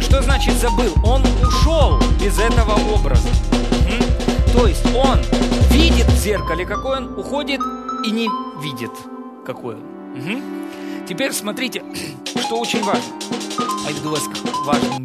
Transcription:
0.01 snare soft
0.10 0.85 F1 loud
0.10 1.03 G#3 medium
0.10 1.03 D#4 medium
0.10 1.03 F4 medium
0.10 1.03 G4 loud
0.10 kick loud
0.10 closed hi-hat medium
0.21 snare soft
0.29 0.36 G#5 medium
0.29 kick medium
0.29 closed hi-hat medium
0.39 0.45 G#5 medium
0.39 closed hi-hat soft
0.49 snare loud
0.49 closed hi-hat medium
0.58 snare soft
0.67 0.91 A#5 medium
0.67 closed hi-hat medium
0.78 snare medium
0.87 closed hi-hat medium
0.96 kick medium
1.05 1.90 G1 medium
1.05 1.60 G#3 medium
1.05 1.60 D#4 medium
1.05 1.60 F4 medium
1.05 1.60 G4 medium
1.05 closed hi-hat medium
1.15 closed hi-hat soft
1.24 snare loud
1.24 closed hi-hat medium
1.35 snare soft
1.43 1.51 D#6 medium
1.43 kick medium
1.43 closed hi-hat medium
1.53 1.76 C6 medium
1.53 snare soft
1.62 2.55 G#3 medium
1.62 2.55 D#4 medium
1.62 2.55 F4 medium
1.62 2.55 G4 loud
1.62 kick loud
1.62 open hi-hat medium
1.81 kick medium
1.81 closed hi-hat medium
1.91 2.94 F1 medium
1.91 1.97 C6 medium
2.00 2.07 C6 medium
2.00 snare loud
2.00 closed hi-hat medium
2.11 kick medium
2.19 snare soft
2.19 closed hi-hat medium
2.38 2.61 C6 medium
2.38 closed hi-hat medium
2.49 snare medium
2.57 3.12 G#3 medium
2.57 3.12 D#4 medium
2.57 3.12 F4 medium
2.57 3.12 G4 medium
2.57 kick medium
2.57 closed hi-hat medium
2.68 snare soft
2.76 3.05 G#5 medium
2.76 snare loud
2.76 closed hi-hat medium
2.86 snare medium
2.95 4.37 D1 medium
2.95 closed hi-hat medium
3.14 4.07 F4 medium
3.14 4.07 C5 medium
3.14 4.07 D5 medium
3.14 4.07 E5 loud
3.14 kick loud
3.14 closed hi-hat medium
3.25 snare soft
3.33 kick medium
3.33 closed hi-hat medium
3.43 closed hi-hat soft
3.52 snare loud
3.52 closed hi-hat medium
3.62 snare soft
3.72 snare loud
3.72 closed hi-hat medium
3.81 kick medium
3.89 snare soft
3.89 closed hi-hat medium
4.00 snare loud
4.00 closed hi-hat medium
4.09 4.64 F4 medium
4.09 4.64 C5 medium
4.09 4.64 D5 medium
4.09 4.64 E5 medium
4.09 kick medium
4.19 snare soft
4.19 closed hi-hat medium
4.28 snare medium
4.28 closed hi-hat medium
4.38 kick medium
4.47 4.56 F1 loud
4.47 snare soft
4.47 closed hi-hat medium
4.57 5.60 D1 medium
4.57 snare loud
4.57 closed hi-hat medium
4.65 5.59 F4 medium
4.65 5.59 C5 medium
4.65 5.59 D5 medium
4.65 5.59 E5 loud
4.65 kick loud
4.65 open hi-hat medium
4.85 snare loud
4.85 closed hi-hat medium
5.04 snare loud
5.04 closed hi-hat medium
5.14 kick medium
5.23 closed hi-hat medium
5.32 snare medium
5.32 closed hi-hat medium
5.41 snare loud
5.41 closed hi-hat medium
5.51 snare loud
5.51 closed hi-hat medium
5.61 6.00 B1 medium
5.61 snare soft
5.61 closed hi-hat medium
5.71 snare loud
5.71 closed hi-hat medium
5.79 snare loud
5.79 closed hi-hat medium
5.90 snare loud
5.90 closed hi-hat medium
5.98 6.08 C2 medium
5.98 snare soft
5.98 closed hi-hat medium
6.08 6.17 C2 medium
6.08 snare loud
6.08 closed hi-hat medium
6.17 9.19 B3 loud
6.17 9.19 C4 medium
6.17 9.20 G4 medium
6.17 9.19 A4 medium
6.17 impact medium
6.36 6.43 C6 medium
6.47 6.53 C6 medium
6.74 6.98 D6 medium
7.60 7.83 E6 medium
7.88 7.95 E6 medium
7.98 8.04 E6 medium
8.27 8.80 C6 medium
9.21 12.23 G3 medium
9.21 12.23 D4 medium
9.21 12.23 E4 medium
9.21 12.23 F#4 loud
12.25 14.98 G#3 medium
12.25 14.98 D#4 medium
12.25 14.98 F4 medium
12.25 14.98 G4 loud
12.25 closed hi-hat medium
12.36 snare soft
12.44 12.51 G#5 medium
12.44 closed hi-hat medium
12.54 12.60 G#5 medium
12.54 closed hi-hat soft
12.64 closed hi-hat medium
12.74 snare soft
12.82 13.06 A#5 medium
12.82 closed hi-hat medium
12.93 snare soft
13.02 closed hi-hat medium
13.21 closed hi-hat medium
13.31 snare soft
13.40 closed hi-hat medium
13.50 closed hi-hat medium
13.58 13.66 D#6 medium
13.58 snare soft
13.69 13.91 C6 medium
13.69 closed hi-hat medium
13.77 open hi-hat medium
13.97 closed hi-hat medium
14.07 14.12 C6 medium
14.15 14.22 C6 medium
14.15 closed hi-hat medium
14.35 closed hi-hat medium
14.45 snare soft
14.53 14.77 C6 medium
14.53 closed hi-hat soft
14.63 closed hi-hat soft
14.73 snare medium
14.73 closed hi-hat medium
14.82 snare loud
14.82 closed hi-hat medium
14.92 14.98 G#5 medium
14.92 closed hi-hat medium

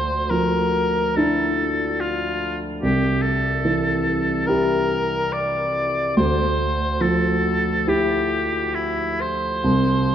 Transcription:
0.00 2.79 D2 soft
0.00 0.32 C5 medium
0.30 1.67 F3 soft
0.30 1.18 A#4 medium
1.16 2.79 D4 soft
1.16 2.80 E4 soft
1.16 2.02 A4 soft
2.00 2.57 F4 soft
2.82 6.13 C2 soft
2.82 3.23 G4 soft
3.22 4.48 A4 medium
3.65 5.00 E3 soft
4.46 6.13 E4 soft
4.46 6.13 G4 soft
4.46 5.34 A#4 soft
5.33 6.16 D5 medium
6.17 9.60 D2 soft
6.17 7.03 C5 medium
7.01 8.39 F3 soft
7.01 7.90 A4 medium
7.87 9.60 E4 soft
7.87 9.60 G4 soft
7.87 8.76 G4 medium
8.75 9.22 E4 medium
9.21 10.14 C5 medium
9.64 10.14 C2 soft

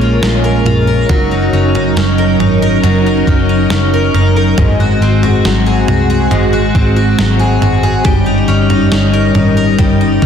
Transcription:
0.00 0.17 A#1 medium
0.00 1.18 A#2 medium
0.00 0.22 G#3 medium
0.00 1.06 G#3 medium
0.00 1.06 A#3 medium
0.00 1.06 C#4 medium
0.00 1.34 C#4 medium
0.00 0.65 F4 medium
0.00 0.44 A#4 medium
0.22 0.60 A#1 medium
0.22 1.09 G#3 medium
0.22 snare loud
0.44 0.87 A#4 medium
0.65 1.04 A#1 medium
0.65 1.18 F4 medium
0.65 floor tom medium
0.87 2.18 A#4 medium
1.09 1.48 F#1 medium
1.09 4.54 F#3 medium
1.09 2.83 F#3 medium
1.09 4.54 C#4 medium
1.09 4.54 D#4 medium
1.09 4.54 A#4 medium
1.09 kick loud
1.09 floor tom medium
1.31 1.74 D#4 soft
1.53 1.91 F#1 medium
1.53 1.95 C#4 medium
1.75 2.40 D#4 medium
1.75 floor tom medium
1.97 2.35 F#1 medium
1.97 3.26 C#4 medium
1.97 snare medium
2.18 2.61 A#4 medium
2.40 2.78 G#1 medium
2.40 3.06 D#4 medium
2.40 floor tom medium
2.62 3.92 A#4 medium
2.83 3.22 F#1 medium
2.83 5.05 F#3 medium
2.83 floor tom medium
3.06 3.49 D#4 medium
3.27 3.65 F#1 medium
3.27 3.70 C#4 soft
3.27 kick medium
3.49 4.14 D#4 medium
3.70 4.08 F#1 medium
3.70 4.67 C#4 medium
3.70 snare medium
3.94 4.35 A#4 medium
4.14 4.52 F#1 medium
4.14 4.80 D#4 medium
4.14 floor tom medium
4.36 4.66 A#4 medium
4.58 4.96 G#1 medium
4.58 6.30 G#2 medium
4.58 8.02 G#3 medium
4.58 8.03 C4 medium
4.58 8.02 F#4 medium
4.58 kick loud
4.58 floor tom medium
4.80 5.22 F#4 medium
5.01 5.39 G#1 medium
5.01 6.74 C4 medium
5.23 5.87 F#4 medium
5.23 floor tom soft
5.44 5.83 G#1 medium
5.44 7.17 F#3 medium
5.44 snare medium
5.66 6.09 G#4 medium
5.88 6.26 C2 medium
5.88 6.52 F#4 medium
5.88 floor tom medium
6.10 7.38 G#4 medium
6.31 6.70 G#1 medium
6.31 8.14 G#2 medium
6.31 floor tom medium
6.53 6.95 F#4 medium
6.75 7.13 G#1 medium
6.75 8.14 C4 medium
6.75 kick medium
6.96 7.61 F#4 medium
7.18 7.57 G#1 medium
7.18 8.04 F#3 medium
7.18 snare loud
7.39 7.82 G#4 medium
7.61 8.00 G#1 medium
7.61 8.14 F#4 medium
7.61 floor tom medium
7.83 8.14 G#4 medium
8.04 8.44 G1 medium
8.04 10.25 G3 medium
8.04 9.78 G3 medium
8.04 10.25 C#4 medium
8.04 10.25 D#4 medium
8.04 kick medium
8.04 floor tom loud
8.26 8.69 D#4 soft
8.48 8.87 G1 medium
8.48 8.91 C#4 medium
8.70 9.33 D#4 medium
8.70 floor tom medium
8.92 9.30 G1 medium
8.92 10.22 C#4 medium
8.92 snare loud
9.13 9.57 A#4 medium
9.35 9.73 G#1 medium
9.35 10.00 D#4 soft
9.35 floor tom medium
9.57 10.25 A#4 medium
9.79 10.17 G1 medium
9.79 10.25 G3 medium
9.79 kick medium
9.79 floor tom medium
10.01 10.25 D#4 medium
10.22 10.25 G1 medium
10.22 10.25 C#4 soft
10.22 kick medium

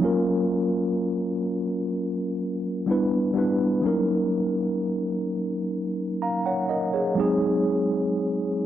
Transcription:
0.00 1.29 F#3 medium
0.00 1.30 A#3 medium
0.00 1.30 C#4 medium
0.00 1.31 F4 medium
0.05 1.31 A#4 medium
2.87 3.26 G3 medium
2.87 3.26 B3 medium
2.87 3.27 D4 medium
2.87 3.27 E4 medium
2.91 3.28 B4 medium
3.34 3.67 G3 medium
3.34 3.67 B3 medium
3.34 3.68 D4 medium
3.34 3.68 E4 medium
3.38 3.69 B4 medium
3.82 5.10 F#3 medium
3.82 5.11 A#3 medium
3.82 5.11 C#4 medium
3.82 5.12 D#4 medium
3.86 5.12 A#4 medium
6.22 6.45 F5 soft
6.22 6.45 A#5 medium
6.46 6.69 C#5 medium
6.46 6.68 F#5 medium
6.70 6.93 A#4 soft
6.70 6.92 D#5 medium
6.94 7.19 G#4 soft
6.94 7.39 C#5 medium
7.15 8.66 F#3 medium
7.15 8.66 G#3 medium
7.15 8.66 C4 medium
7.15 8.66 D#4 medium
7.20 8.66 G#4 medium

